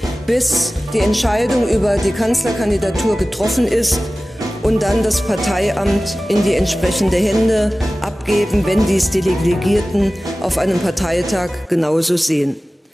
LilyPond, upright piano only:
\new Staff \with { instrumentName = "Upright piano" } { \time 4/4 \key e \minor \tempo 4 = 124 << { r1 | r1 | r8 <d' b'>8 <c' a'>8 <fis' d''>4 r4. | r1 |
r1 | r1 | } \\ { <a d' fis' a'>4 r4 <b d' fis' b'>4 r8 <b d' fis' a'>8 | <b e' g' b'>4 r4 <c' e' a' b'>4 r8 <c' e' a' d''>8 | <a d' fis' a'>4 r4 <b d' fis' b'>4 r8 <b d' fis' b'>8 | <b e' g' b'>4 r4 <c' e' a' b'>4 r8 <c' e' a' d''>8 |
<a d' fis' a'>4 r4 <b e' g' b'>4 r8 <b e' g' d''>8 | <b e' g' b'>8 r8 <b e' g' b'>4 <c' e' a' c''>4. r8 | } >> }